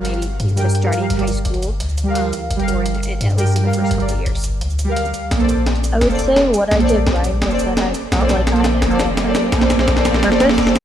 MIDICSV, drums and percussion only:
0, 0, Header, 1, 2, 480
1, 0, Start_track
1, 0, Key_signature, -2, "minor"
1, 0, Tempo, 350877
1, 1510, Time_signature, 4, 2, 24, 8
1, 14761, End_track
2, 0, Start_track
2, 0, Title_t, "Drums"
2, 66, Note_on_c, 9, 42, 92
2, 188, Note_off_c, 9, 42, 0
2, 188, Note_on_c, 9, 42, 35
2, 304, Note_off_c, 9, 42, 0
2, 304, Note_on_c, 9, 42, 69
2, 304, Note_on_c, 9, 69, 59
2, 441, Note_off_c, 9, 42, 0
2, 441, Note_off_c, 9, 69, 0
2, 544, Note_on_c, 9, 42, 94
2, 668, Note_on_c, 9, 69, 26
2, 681, Note_off_c, 9, 42, 0
2, 784, Note_off_c, 9, 69, 0
2, 784, Note_on_c, 9, 42, 65
2, 784, Note_on_c, 9, 69, 56
2, 921, Note_off_c, 9, 42, 0
2, 921, Note_off_c, 9, 69, 0
2, 1024, Note_on_c, 9, 42, 95
2, 1161, Note_off_c, 9, 42, 0
2, 1266, Note_on_c, 9, 42, 67
2, 1266, Note_on_c, 9, 69, 57
2, 1403, Note_off_c, 9, 42, 0
2, 1403, Note_off_c, 9, 69, 0
2, 1506, Note_on_c, 9, 42, 91
2, 1629, Note_off_c, 9, 42, 0
2, 1629, Note_on_c, 9, 42, 37
2, 1744, Note_off_c, 9, 42, 0
2, 1744, Note_on_c, 9, 42, 66
2, 1744, Note_on_c, 9, 69, 56
2, 1881, Note_off_c, 9, 42, 0
2, 1881, Note_off_c, 9, 69, 0
2, 1983, Note_on_c, 9, 42, 88
2, 2106, Note_off_c, 9, 42, 0
2, 2106, Note_on_c, 9, 42, 36
2, 2224, Note_off_c, 9, 42, 0
2, 2224, Note_on_c, 9, 42, 64
2, 2224, Note_on_c, 9, 69, 57
2, 2360, Note_off_c, 9, 42, 0
2, 2360, Note_off_c, 9, 69, 0
2, 2464, Note_on_c, 9, 42, 94
2, 2589, Note_on_c, 9, 69, 25
2, 2600, Note_off_c, 9, 42, 0
2, 2705, Note_off_c, 9, 69, 0
2, 2705, Note_on_c, 9, 42, 63
2, 2705, Note_on_c, 9, 69, 56
2, 2841, Note_off_c, 9, 42, 0
2, 2841, Note_off_c, 9, 69, 0
2, 2945, Note_on_c, 9, 42, 93
2, 3082, Note_off_c, 9, 42, 0
2, 3186, Note_on_c, 9, 42, 64
2, 3186, Note_on_c, 9, 69, 55
2, 3323, Note_off_c, 9, 42, 0
2, 3323, Note_off_c, 9, 69, 0
2, 3427, Note_on_c, 9, 42, 90
2, 3551, Note_off_c, 9, 42, 0
2, 3551, Note_on_c, 9, 42, 35
2, 3669, Note_off_c, 9, 42, 0
2, 3669, Note_on_c, 9, 42, 64
2, 3669, Note_on_c, 9, 69, 58
2, 3806, Note_off_c, 9, 42, 0
2, 3806, Note_off_c, 9, 69, 0
2, 3907, Note_on_c, 9, 42, 90
2, 4030, Note_off_c, 9, 42, 0
2, 4030, Note_on_c, 9, 42, 33
2, 4147, Note_off_c, 9, 42, 0
2, 4147, Note_on_c, 9, 42, 62
2, 4147, Note_on_c, 9, 69, 55
2, 4283, Note_off_c, 9, 42, 0
2, 4283, Note_off_c, 9, 69, 0
2, 4388, Note_on_c, 9, 42, 91
2, 4514, Note_on_c, 9, 69, 25
2, 4525, Note_off_c, 9, 42, 0
2, 4628, Note_off_c, 9, 69, 0
2, 4628, Note_on_c, 9, 42, 62
2, 4628, Note_on_c, 9, 69, 57
2, 4765, Note_off_c, 9, 42, 0
2, 4765, Note_off_c, 9, 69, 0
2, 4869, Note_on_c, 9, 42, 91
2, 5006, Note_off_c, 9, 42, 0
2, 5108, Note_on_c, 9, 42, 63
2, 5108, Note_on_c, 9, 69, 55
2, 5245, Note_off_c, 9, 42, 0
2, 5245, Note_off_c, 9, 69, 0
2, 5347, Note_on_c, 9, 42, 87
2, 5474, Note_off_c, 9, 42, 0
2, 5474, Note_on_c, 9, 42, 34
2, 5590, Note_off_c, 9, 42, 0
2, 5590, Note_on_c, 9, 42, 63
2, 5590, Note_on_c, 9, 69, 57
2, 5727, Note_off_c, 9, 42, 0
2, 5727, Note_off_c, 9, 69, 0
2, 5829, Note_on_c, 9, 42, 86
2, 5956, Note_off_c, 9, 42, 0
2, 5956, Note_on_c, 9, 42, 34
2, 6070, Note_off_c, 9, 42, 0
2, 6070, Note_on_c, 9, 42, 60
2, 6070, Note_on_c, 9, 69, 56
2, 6207, Note_off_c, 9, 42, 0
2, 6207, Note_off_c, 9, 69, 0
2, 6310, Note_on_c, 9, 42, 91
2, 6433, Note_on_c, 9, 69, 25
2, 6447, Note_off_c, 9, 42, 0
2, 6552, Note_off_c, 9, 69, 0
2, 6552, Note_on_c, 9, 42, 61
2, 6552, Note_on_c, 9, 69, 58
2, 6689, Note_off_c, 9, 42, 0
2, 6689, Note_off_c, 9, 69, 0
2, 6791, Note_on_c, 9, 42, 87
2, 6914, Note_on_c, 9, 69, 26
2, 6928, Note_off_c, 9, 42, 0
2, 7030, Note_off_c, 9, 69, 0
2, 7030, Note_on_c, 9, 42, 62
2, 7030, Note_on_c, 9, 69, 58
2, 7167, Note_off_c, 9, 42, 0
2, 7167, Note_off_c, 9, 69, 0
2, 7268, Note_on_c, 9, 38, 49
2, 7268, Note_on_c, 9, 42, 90
2, 7391, Note_off_c, 9, 42, 0
2, 7391, Note_on_c, 9, 42, 35
2, 7404, Note_off_c, 9, 38, 0
2, 7509, Note_off_c, 9, 42, 0
2, 7509, Note_on_c, 9, 42, 64
2, 7509, Note_on_c, 9, 69, 61
2, 7646, Note_off_c, 9, 42, 0
2, 7646, Note_off_c, 9, 69, 0
2, 7749, Note_on_c, 9, 38, 50
2, 7749, Note_on_c, 9, 42, 89
2, 7873, Note_off_c, 9, 42, 0
2, 7873, Note_on_c, 9, 42, 34
2, 7886, Note_off_c, 9, 38, 0
2, 7988, Note_off_c, 9, 42, 0
2, 7988, Note_on_c, 9, 42, 60
2, 7988, Note_on_c, 9, 69, 60
2, 8125, Note_off_c, 9, 42, 0
2, 8125, Note_off_c, 9, 69, 0
2, 8226, Note_on_c, 9, 38, 54
2, 8226, Note_on_c, 9, 42, 87
2, 8351, Note_on_c, 9, 69, 26
2, 8363, Note_off_c, 9, 38, 0
2, 8363, Note_off_c, 9, 42, 0
2, 8466, Note_off_c, 9, 69, 0
2, 8466, Note_on_c, 9, 42, 62
2, 8466, Note_on_c, 9, 69, 61
2, 8603, Note_off_c, 9, 42, 0
2, 8603, Note_off_c, 9, 69, 0
2, 8705, Note_on_c, 9, 38, 56
2, 8705, Note_on_c, 9, 42, 88
2, 8842, Note_off_c, 9, 38, 0
2, 8842, Note_off_c, 9, 42, 0
2, 8945, Note_on_c, 9, 42, 61
2, 8945, Note_on_c, 9, 69, 61
2, 9082, Note_off_c, 9, 42, 0
2, 9082, Note_off_c, 9, 69, 0
2, 9184, Note_on_c, 9, 38, 58
2, 9184, Note_on_c, 9, 42, 95
2, 9307, Note_off_c, 9, 42, 0
2, 9307, Note_on_c, 9, 42, 37
2, 9321, Note_off_c, 9, 38, 0
2, 9425, Note_off_c, 9, 42, 0
2, 9425, Note_on_c, 9, 42, 67
2, 9425, Note_on_c, 9, 69, 64
2, 9562, Note_off_c, 9, 42, 0
2, 9562, Note_off_c, 9, 69, 0
2, 9666, Note_on_c, 9, 38, 61
2, 9666, Note_on_c, 9, 42, 88
2, 9791, Note_off_c, 9, 42, 0
2, 9791, Note_on_c, 9, 42, 35
2, 9803, Note_off_c, 9, 38, 0
2, 9907, Note_off_c, 9, 42, 0
2, 9907, Note_on_c, 9, 42, 66
2, 9907, Note_on_c, 9, 69, 61
2, 10043, Note_off_c, 9, 42, 0
2, 10043, Note_off_c, 9, 69, 0
2, 10146, Note_on_c, 9, 38, 66
2, 10146, Note_on_c, 9, 42, 94
2, 10271, Note_on_c, 9, 69, 28
2, 10283, Note_off_c, 9, 38, 0
2, 10283, Note_off_c, 9, 42, 0
2, 10387, Note_off_c, 9, 69, 0
2, 10387, Note_on_c, 9, 42, 63
2, 10387, Note_on_c, 9, 69, 61
2, 10524, Note_off_c, 9, 42, 0
2, 10524, Note_off_c, 9, 69, 0
2, 10628, Note_on_c, 9, 38, 71
2, 10628, Note_on_c, 9, 42, 93
2, 10765, Note_off_c, 9, 38, 0
2, 10765, Note_off_c, 9, 42, 0
2, 10867, Note_on_c, 9, 42, 67
2, 10867, Note_on_c, 9, 69, 62
2, 11004, Note_off_c, 9, 42, 0
2, 11004, Note_off_c, 9, 69, 0
2, 11107, Note_on_c, 9, 38, 76
2, 11107, Note_on_c, 9, 42, 100
2, 11231, Note_off_c, 9, 42, 0
2, 11231, Note_on_c, 9, 42, 38
2, 11244, Note_off_c, 9, 38, 0
2, 11345, Note_off_c, 9, 42, 0
2, 11345, Note_on_c, 9, 38, 78
2, 11345, Note_on_c, 9, 42, 68
2, 11345, Note_on_c, 9, 69, 64
2, 11482, Note_off_c, 9, 38, 0
2, 11482, Note_off_c, 9, 42, 0
2, 11482, Note_off_c, 9, 69, 0
2, 11586, Note_on_c, 9, 38, 78
2, 11586, Note_on_c, 9, 42, 95
2, 11708, Note_off_c, 9, 42, 0
2, 11708, Note_on_c, 9, 42, 37
2, 11723, Note_off_c, 9, 38, 0
2, 11823, Note_off_c, 9, 42, 0
2, 11823, Note_on_c, 9, 38, 83
2, 11823, Note_on_c, 9, 42, 68
2, 11823, Note_on_c, 9, 69, 65
2, 11960, Note_off_c, 9, 38, 0
2, 11960, Note_off_c, 9, 42, 0
2, 11960, Note_off_c, 9, 69, 0
2, 12065, Note_on_c, 9, 38, 83
2, 12065, Note_on_c, 9, 42, 98
2, 12189, Note_on_c, 9, 69, 29
2, 12202, Note_off_c, 9, 38, 0
2, 12202, Note_off_c, 9, 42, 0
2, 12305, Note_off_c, 9, 69, 0
2, 12305, Note_on_c, 9, 38, 85
2, 12305, Note_on_c, 9, 42, 69
2, 12305, Note_on_c, 9, 69, 64
2, 12442, Note_off_c, 9, 38, 0
2, 12442, Note_off_c, 9, 42, 0
2, 12442, Note_off_c, 9, 69, 0
2, 12548, Note_on_c, 9, 38, 89
2, 12548, Note_on_c, 9, 42, 99
2, 12685, Note_off_c, 9, 38, 0
2, 12685, Note_off_c, 9, 42, 0
2, 12788, Note_on_c, 9, 38, 91
2, 12788, Note_on_c, 9, 42, 70
2, 12788, Note_on_c, 9, 69, 62
2, 12925, Note_off_c, 9, 38, 0
2, 12925, Note_off_c, 9, 42, 0
2, 12925, Note_off_c, 9, 69, 0
2, 13027, Note_on_c, 9, 38, 94
2, 13027, Note_on_c, 9, 42, 100
2, 13153, Note_off_c, 9, 38, 0
2, 13153, Note_off_c, 9, 42, 0
2, 13153, Note_on_c, 9, 38, 84
2, 13153, Note_on_c, 9, 42, 40
2, 13153, Note_on_c, 9, 69, 29
2, 13270, Note_off_c, 9, 38, 0
2, 13270, Note_off_c, 9, 42, 0
2, 13270, Note_off_c, 9, 69, 0
2, 13270, Note_on_c, 9, 38, 97
2, 13270, Note_on_c, 9, 42, 73
2, 13270, Note_on_c, 9, 69, 64
2, 13395, Note_off_c, 9, 38, 0
2, 13395, Note_on_c, 9, 38, 86
2, 13407, Note_off_c, 9, 42, 0
2, 13407, Note_off_c, 9, 69, 0
2, 13511, Note_off_c, 9, 38, 0
2, 13511, Note_on_c, 9, 38, 96
2, 13511, Note_on_c, 9, 42, 95
2, 13635, Note_off_c, 9, 38, 0
2, 13635, Note_off_c, 9, 42, 0
2, 13635, Note_on_c, 9, 38, 82
2, 13635, Note_on_c, 9, 42, 38
2, 13635, Note_on_c, 9, 69, 28
2, 13750, Note_off_c, 9, 38, 0
2, 13750, Note_off_c, 9, 42, 0
2, 13750, Note_off_c, 9, 69, 0
2, 13750, Note_on_c, 9, 38, 101
2, 13750, Note_on_c, 9, 42, 72
2, 13750, Note_on_c, 9, 69, 63
2, 13878, Note_off_c, 9, 38, 0
2, 13878, Note_off_c, 9, 42, 0
2, 13878, Note_on_c, 9, 38, 87
2, 13878, Note_on_c, 9, 42, 38
2, 13887, Note_off_c, 9, 69, 0
2, 13992, Note_off_c, 9, 38, 0
2, 13992, Note_off_c, 9, 42, 0
2, 13992, Note_on_c, 9, 38, 102
2, 13992, Note_on_c, 9, 42, 100
2, 14115, Note_off_c, 9, 38, 0
2, 14115, Note_on_c, 9, 38, 87
2, 14115, Note_on_c, 9, 69, 27
2, 14128, Note_off_c, 9, 42, 0
2, 14230, Note_off_c, 9, 38, 0
2, 14230, Note_off_c, 9, 69, 0
2, 14230, Note_on_c, 9, 38, 101
2, 14230, Note_on_c, 9, 42, 68
2, 14230, Note_on_c, 9, 69, 62
2, 14356, Note_off_c, 9, 38, 0
2, 14356, Note_on_c, 9, 38, 90
2, 14367, Note_off_c, 9, 42, 0
2, 14367, Note_off_c, 9, 69, 0
2, 14472, Note_off_c, 9, 38, 0
2, 14472, Note_on_c, 9, 38, 107
2, 14472, Note_on_c, 9, 42, 98
2, 14596, Note_off_c, 9, 38, 0
2, 14596, Note_on_c, 9, 38, 96
2, 14596, Note_on_c, 9, 69, 28
2, 14609, Note_off_c, 9, 42, 0
2, 14713, Note_off_c, 9, 38, 0
2, 14713, Note_off_c, 9, 69, 0
2, 14713, Note_on_c, 9, 38, 109
2, 14713, Note_on_c, 9, 42, 72
2, 14713, Note_on_c, 9, 69, 64
2, 14761, Note_off_c, 9, 38, 0
2, 14761, Note_off_c, 9, 42, 0
2, 14761, Note_off_c, 9, 69, 0
2, 14761, End_track
0, 0, End_of_file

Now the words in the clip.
maybe you know just starting high school um, or in the, at least in the first couple years I would say what I did right was that I felt like I had a um, purpose